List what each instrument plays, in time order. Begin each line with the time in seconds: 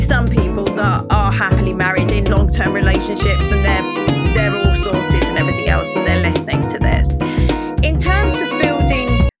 Already playing: tonewheel organ D#3 B3 C#4 A4
0.09 fingered electric bass B1, closed hi-hat, muted conga, low conga
0.27 snare
0.37 hollow-body jazz guitar A3 D#4 F#4 C#5, kick, closed hi-hat, high conga
0.55 muted fingered electric bass stroke
0.66 hollow-body jazz guitar A3 D#4 F#4 C#5, muted fingered electric bass stroke, snare, closed hi-hat
0.84 fingered electric bass B2
0.95 closed hi-hat, low conga
1.11 fingered electric bass G#2, kick, high conga
1.23 fingered electric bass A2, closed hi-hat
1.51 fingered electric bass B2, hollow-body jazz guitar A3 D#4 F#4 C#5, kick, open hi-hat, muted conga
1.80 snare, closed hi-hat, muted conga, high conga
1.97 fingered electric bass A2, hollow-body jazz guitar A3 D#4 F#4 C#5, snare, high conga
2.07 fingered electric bass A1, snare, closed hi-hat, muted conga
2.26 fingered electric bass B1, hollow-body jazz guitar A3 D#4 F#4 C#5, snare
2.36 fingered electric bass C#2, tonewheel organ D#3 G#3 B3 F4, kick, closed hi-hat, low conga
2.55 snare
2.65 hollow-body jazz guitar B3 D#4 F4 B4, closed hi-hat, high conga
2.82 fingered electric bass B1, kick
2.94 hollow-body jazz guitar B3 D#4 F4 A#4, snare, closed hi-hat, muted conga
3.20 fingered electric bass C#2, lead electric guitar G4 G#4, snare, closed hi-hat, muted conga, low conga
3.39 lead electric guitar G4, high conga
3.50 fingered electric bass C#2, closed hi-hat, muted conga
3.67 hollow-body jazz guitar B3 D#4 F4 A#4, lead electric guitar F4
3.79 open hi-hat
3.96 hollow-body jazz guitar B3 D#4 F4 B4, lead electric guitar G4
4.07 fingered electric bass C#3, hollow-body jazz guitar B3 D#4 F4 A#4, lead electric guitar G#4, snare, closed hi-hat, muted conga, high conga
4.24 lead electric guitar G4, kick, snare, high conga
4.35 fingered electric bass C#3, lead electric guitar F4, closed hi-hat, muted conga, low conga
4.64 fingered electric bass C#2, kick, closed hi-hat, low conga
4.82 lead electric guitar G#4, snare
4.92 hollow-body jazz guitar B3 D#4 F4 A#4, lead electric guitar B4, closed hi-hat, muted conga, high conga
5.10 fingered electric bass C#3, kick
5.21 hollow-body jazz guitar B3 D#4 F4 A#4, muted fingered electric bass stroke, snare, closed hi-hat, muted conga
5.38 fingered electric bass C#3, lead electric guitar C#5
5.50 closed hi-hat, muted conga, low conga
5.67 fingered electric bass C#2, high conga
5.78 closed hi-hat, muted conga
5.96 hollow-body jazz guitar B3 D#4 F4 B4
6.07 fingered electric bass F2, open hi-hat
6.24 hollow-body jazz guitar B3 D#4 F4 A#4
6.35 snare, closed hi-hat, high conga
6.52 fingered electric bass C#3, hollow-body jazz guitar B3 D#4 F4 A#4, snare, high conga
6.62 closed hi-hat, low conga
6.81 fingered electric bass B1, hollow-body jazz guitar B3 D#4 F4 A#4, kick
6.92 fingered electric bass C#2, kick, closed hi-hat, muted conga, low conga
7.10 snare
7.20 hollow-body jazz guitar B3 D#4 F4 B4, closed hi-hat, high conga
7.38 fingered electric bass B1, kick
7.49 hollow-body jazz guitar B3 D#4 F4 A#4, snare, closed hi-hat, muted conga
7.78 fingered electric bass C#2, snare, closed hi-hat, low conga
7.95 high conga
8.06 fingered electric bass C#2, lead electric guitar C#5, closed hi-hat, muted conga
8.23 hollow-body jazz guitar B3 D#4 F4 A#4
8.34 lead electric guitar B4, open hi-hat, muted conga
8.51 hollow-body jazz guitar B3 D#4 F4 B4, lead electric guitar C#5
8.63 hollow-body jazz guitar B3 D#4 F4 A#4, lead electric guitar F5, snare, closed hi-hat, muted conga, high conga
8.80 fingered electric bass C#3, kick, snare, high conga
8.90 lead electric guitar C#5, closed hi-hat, low conga
9.09 fingered electric bass A#1, lead electric guitar C#5
9.20 fingered electric bass B1, tonewheel organ E3 C#4 A4, kick, closed hi-hat, muted conga, low conga